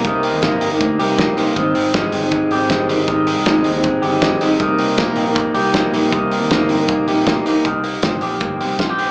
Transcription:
<<
  \new Staff \with { instrumentName = "Clean electric guitar" } { \time 4/4 \key c \minor \tempo 4 = 158 <ees bes c' g'>8 c'8 bes8 c'8 bes8 g'8 bes8 c'8 | ees8 c'8 aes8 c'8 aes8 g'8 aes8 c'8 | ees8 c'8 aes8 c'8 aes8 g'8 aes8 c'8 | ees8 c'8 bes8 c'8 bes8 g'8 bes8 c'8 |
ees8 c'8 bes8 c'8 bes8 g'8 bes8 c'8 | ees8 bes8 c'8 g'8 bes8 c'8 f'16 g'16 c'8 | }
  \new Staff \with { instrumentName = "Steel-string acoustic guitar" } { \time 4/4 \key c \minor <c g bes ees'>4 <c g bes ees'>8. <g bes ees'>8. <c g bes ees'>4 <c g bes ees'>8 | <ees g c' ees'>4 <aes, ees g c' ees'>8. <g c' ees'>8. <ees g c' ees'>4 <aes, ees g c' ees'>8 | <ees g c' ees'>4 <aes, ees g c' ees'>8. <g c' ees'>8. <ees g c' ees'>4 <aes, ees g c' ees'>8 | <c g bes ees'>4 <c g bes ees'>8. <g bes ees'>8. <c g bes ees'>4 <c g bes ees'>8 |
<c g bes ees'>4 <c g bes ees'>8. <g bes ees'>8. <c g bes ees'>4 <c g bes ees'>8 | r1 | }
  \new Staff \with { instrumentName = "Picked electric bass" } { \clef bass \time 4/4 \key c \minor c,8. ees,16 g,,8 g,,8 d,8 c,4 r8 | aes,,8 aes,,4 g,,4 aes,,4 g,,8 | aes,,8. c,16 ees,8 ees,8 aes,,8 g,,4 r8 | c,8 c,4 bes,,4 c,4 bes,,8 |
c,8. ees,16 g,,8 g,,8 c,8 bes,,4 r8 | c,4 g,,8 bes,,8 g,,8 c,4 bes,,8 | }
  \new DrumStaff \with { instrumentName = "Drums" } \drummode { \time 4/4 <hh bd>8 hho8 <hh bd sn>8 hho8 <hh bd>8 hho8 <hh bd sn>8 hho8 | <hh bd>8 hho8 <hh bd sn>8 hho8 <hh bd>8 hho8 <hh bd sn>8 hho8 | <hh bd>8 hho8 <hh bd sn>8 hho8 <hh bd>8 hho8 <hh bd sn>8 hho8 | <hh bd>8 hho8 <hh bd sn>8 hho8 <hh bd>8 hho8 <hh bd sn>8 hho8 |
<hh bd>8 hho8 <hh bd sn>8 hho8 <hh bd>8 hho8 <hh bd sn>8 hho8 | <hh bd>8 hho8 <hh bd sn>8 hho8 <hh bd>8 hho8 <hh bd sn>8 hho8 | }
>>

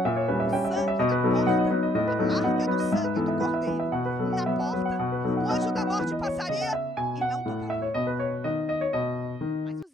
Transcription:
<<
  \new Staff \with { instrumentName = "Grand piano" } { \time 4/4 \key b \mixolydian \tempo 4 = 123 e''16 cis''16 b'16 e''16 g''16 e''16 cis''16 e''16 dis''16 b'16 a'16 dis''16 fis''16 dis''16 b'16 dis''16 | dis''16 b'16 a'16 dis''16 fis''16 dis''16 b'16 dis''16 e''16 b'16 a'16 e''16 b'16 e''16 b'16 e''16 | fis''16 b'16 a'16 fis''16 e''16 fis''16 b'16 fis''16 fis''16 b'16 a'16 fis''16 dis''16 fis''16 b'16 fis''16 | b'16 dis''16 cis''8 dis''16 fis''16 e''8 gis''8 fis''4 e''16 cis''16 |
dis''16 b'16 cis''8 dis''8 dis''16 cis''16 dis''4. r8 | }
  \new Staff \with { instrumentName = "Grand piano" } { \clef bass \time 4/4 \key b \mixolydian << { r1 | r1 | r1 | b1 |
b1 | } \\ { ais,8 <g cis'>8 <g cis'>8 <g cis'>8 b,8 <fis b dis'>8 <fis b dis'>8 <fis b dis'>8 | a,8 <fis b dis'>8 <fis b dis'>8 <fis b dis'>8 gis,8 <e b>8 <e b>8 <e b>8 | b,8 <fis b>8 <fis b>8 <fis b>8 b,8 <fis b dis'>8 <fis b dis'>8 <fis b dis'>8 | e4 cis4 b,4 a,4 |
b,4 dis4 b,4 dis4 | } >> }
>>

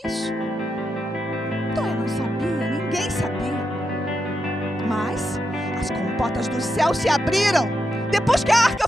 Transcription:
<<
  \new Staff \with { instrumentName = "Clean electric guitar" } { \time 4/4 \key a \dorian \tempo 4 = 82 <a, e'>16 c'16 g16 c'16 g16 c'16 e'16 c'16 <a, e'>16 c'16 g16 c'16 g16 c'16 e'16 c'16 | <g, d'>16 b16 fis16 b16 fis16 b16 d'16 b16 <g, d'>16 b16 fis16 b16 fis16 b16 d'16 b16 | <a, e'>16 c'16 g16 c'16 g16 c'16 e'16 c'16 <a, e'>16 c'16 g16 c'16 g16 c'16 e'16 c'16 | }
  \new Staff \with { instrumentName = "Tonewheel organ" } { \clef bass \time 4/4 \key a \dorian <a, e c' g'>1 | <g, d b fis'>1 | <a, e c' g'>1 | }
>>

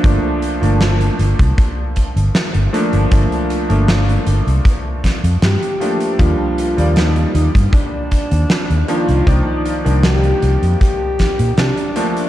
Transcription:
<<
  \new Staff \with { instrumentName = "Alto saxophone" } { \time 4/4 \key g \minor \tempo 4 = 78 r1 | r2. g'4 | f'4 ees'8 ees'8 d'4. f'8 | ees'8 r8 g'4 g'4 d'4 | }
  \new Staff \with { instrumentName = "Electric grand piano" } { \time 4/4 \key g \minor <f a bes d'>8. <f a bes d'>2~ <f a bes d'>8. <f a bes d'>8 | <f a bes d'>8. <f a bes d'>2~ <f a bes d'>8. <f a bes d'>8 | <f g bes d'>8. <f g bes d''>2~ <f g bes d''>8. <ees f bes d'>8 | <ees f bes d''>8. <ees f bes d'>2~ <ees f bes d'>8. <f a bes d'>8 | }
  \new Staff \with { instrumentName = "Fretless electric bass" } { \clef bass \time 4/4 \key g \minor g,,16 r8 g,,8 r16 g,,16 c,16 r8. g,,16 r16 g,,16 r16 g,,16 | g,,16 r8 g,,8 r16 g,,16 c,16 r8. f,16 g,16 r8. | ees,16 r8 ees,8 r16 ees,16 g,16 r8. ees,16 r16 ees,16 r16 c,16 | c,16 r8 c,8 r16 c,16 f,16 r8. bes,16 c16 r8. | }
  \new DrumStaff \with { instrumentName = "Drums" } \drummode { \time 4/4 <hh bd>8 hh16 hh16 <hh sn>16 hh16 hh16 <hh bd>16 <hh bd>8 <hh bd>16 hh16 <hh sn>16 hh16 hh16 hh16 | <hh bd>16 hh16 hh16 hh16 <hh sn>16 hh16 hh16 hh16 <hh bd>8 <hh bd sn>16 hh16 <hh sn>16 hh16 hh16 hh16 | <hh bd>8 hh16 hh16 <hh sn>16 hh16 hh16 <hh bd>16 <hh bd>8 <hh bd>16 hh16 <hh sn>16 hh16 hh16 hh16 | <hh bd>8 hh16 hh16 <hh sn>16 hh16 hh16 hh16 <hh bd>8 <hh bd sn>16 hh16 <hh sn>16 hh16 hh16 hh16 | }
>>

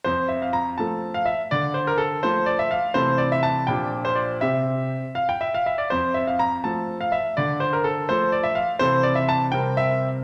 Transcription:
<<
  \new Staff \with { instrumentName = "Grand piano" } { \time 6/8 \key f \major \tempo 4. = 82 c''8 e''16 f''16 bes''8 a''8. f''16 e''8 | d''8 c''16 bes'16 a'8 c''8 d''16 e''16 f''8 | c''8 d''16 e''16 a''8 g''8. c''16 d''8 | e''4. f''16 g''16 e''16 f''16 e''16 d''16 |
c''8 e''16 f''16 bes''8 a''8. f''16 e''8 | d''8 c''16 bes'16 a'8 c''8 d''16 e''16 f''8 | c''8 d''16 e''16 a''8 g''8 e''4 | }
  \new Staff \with { instrumentName = "Grand piano" } { \time 6/8 \key f \major f,4. <f a a'>4. | d4. <f a a'>4. | <c e a a'>4. <bes, f d' g'>4. | <c c' g'>4. r4. |
f,4. <f a a'>4. | d4. <f a a'>4. | <c e c' a'>4. <c g c' bes'>4. | }
>>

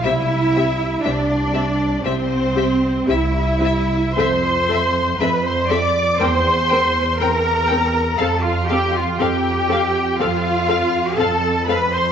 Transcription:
<<
  \new Staff \with { instrumentName = "Violin section" } { \time 4/4 \key c \major \tempo 4 = 60 e''4 d''4 c''4 e''4 | c'''4 b''16 c'''16 d'''8 c'''4 bes''4 | a''16 f''16 g''16 f''16 g''4 f''4 a''8 b''16 c'''16 | }
  \new Staff \with { instrumentName = "Violin section" } { \time 4/4 \key c \major e''8 e''8 e''8 e''8 e''8 e''8 e''8 e''8 | e''8 e''8 e''8 e''8 g''8 g''8 g''8 g''8 | f''8 f''8 f''8 f''8 f''8 f''8 f''8 f''8 | }
  \new Staff \with { instrumentName = "Cello section" } { \time 4/4 \key c \major e'4 d'4 c'4 e'4 | c''4 b'16 c''16 d''8 c''4 bes'4 | a'16 f'16 g'16 f'16 g'4 f'4 a'8 b'16 c''16 | }
  \new Staff \with { instrumentName = "Viola section" } { \time 4/4 \key c \major <c' g'>8 <c' g'>8 <c' g'>8 <c' g'>8 <c' g'>8 <c' g'>8 <c' g'>8 <c' g'>8 | <c' a'>8 <c' a'>8 <c' a'>8 <c' a'>8 <c' bes'>8 <c' bes'>8 <c' bes'>8 <c' bes'>8 | <c' a'>8 <c' a'>8 <c' a'>8 <c' a'>8 <c' a'>8 <c' a'>8 <c' a'>8 <c' a'>8 | }
  \new Staff \with { instrumentName = "Double bass section" } { \clef bass \time 4/4 \key c \major c,4 c,4 c,4 c,4 | f,4 f,4 e,4 e,4 | f,4 f,4 f,4 f,4 | }
>>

